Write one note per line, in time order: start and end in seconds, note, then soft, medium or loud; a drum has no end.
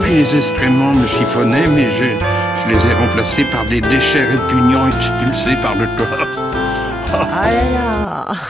0.03 0.56 A2 medium
0.03 0.57 E3 medium
0.03 0.59 B4 loud
0.03 kick medium
0.03 crash medium
0.57 1.10 G#2 medium
0.57 0.83 E3 medium
0.57 0.87 B4 medium
0.57 kick soft
0.57 hi-hat pedal medium
0.57 ride medium
0.82 0.96 B2 medium
0.86 0.98 G#4 medium
0.94 1.48 C#3 medium
0.94 1.49 A4 medium
0.94 kick medium
0.94 crash medium
1.11 1.64 B2 medium
1.11 1.95 F#3 medium
1.11 1.95 B3 medium
1.11 1.95 E4 medium
1.11 1.95 G#4 medium
1.49 1.68 C#3 medium
1.49 1.69 A4 medium
1.65 2.18 A2 loud
1.65 2.20 E3 medium
1.65 2.21 B4 loud
1.65 kick soft
1.65 hi-hat pedal medium
1.65 ride medium
2.20 2.72 G2 medium
2.20 2.71 F3 medium
2.20 kick soft
2.20 ride medium
2.24 2.72 D5 loud
2.38 snare soft
2.56 snare soft
2.73 3.26 F2 medium
2.73 3.31 F3 loud
2.73 3.06 G3 medium
2.73 3.07 C4 medium
2.73 3.07 F4 medium
2.73 3.07 A4 medium
2.73 kick soft
2.73 hi-hat pedal medium
2.73 ride medium
2.77 3.33 D5 loud
3.11 ride soft
3.28 3.80 C2 medium
3.28 3.65 E3 medium
3.28 3.66 C5 loud
3.28 kick soft
3.28 ride medium
3.66 snare soft
3.81 4.35 D2 medium
3.81 4.39 A#2 medium
3.81 4.36 E3 medium
3.81 4.36 A3 medium
3.81 4.36 D4 medium
3.81 4.36 G4 medium
3.81 4.39 G4 loud
3.81 kick soft
3.81 hi-hat pedal medium
3.81 ride medium
4.19 ride medium
4.36 4.88 F2 medium
4.36 4.93 C3 loud
4.36 4.94 A4 loud
4.36 kick soft
4.36 ride medium
4.73 snare soft
4.90 5.42 A#1 medium
4.90 5.30 A2 medium
4.90 5.31 F4 medium
4.90 kick soft
4.90 hi-hat pedal medium
4.90 ride medium
5.27 5.45 G2 medium
5.27 5.45 E4 medium
5.27 ride medium
5.44 5.96 A1 medium
5.44 6.01 F4 loud
5.44 kick soft
5.48 6.00 A2 medium
5.98 6.50 G1 medium
5.98 6.35 C3 medium
5.98 6.35 G4 loud
5.98 kick soft
5.98 hi-hat pedal medium
5.98 ride medium
6.35 6.51 C3 medium
6.35 6.52 A4 medium
6.52 7.04 A1 medium
6.52 6.90 C3 medium
6.52 6.85 G3 medium
6.52 6.85 C4 medium
6.52 6.85 F4 soft
6.52 6.93 G4 medium
6.52 6.86 A4 medium
6.52 kick soft
6.52 ride medium
6.89 7.06 A2 medium
6.89 7.08 F4 medium
7.06 7.59 E2 medium
7.06 7.47 G2 medium
7.06 7.46 E4 medium
7.06 kick soft
7.06 hi-hat pedal medium
7.06 ride medium
7.43 8.05 A#2 medium
7.43 8.05 C4 medium
7.43 8.05 F4 medium
7.43 8.05 A#4 medium
7.43 8.05 C5 medium
7.43 kick medium
7.43 crash medium
7.59 8.05 D2 medium
7.97 kick medium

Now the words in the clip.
puis les excréments me chiffonnaient, mais je, je les ai remplacés par des déchets répugnants expulsés par le corps. Ah là là.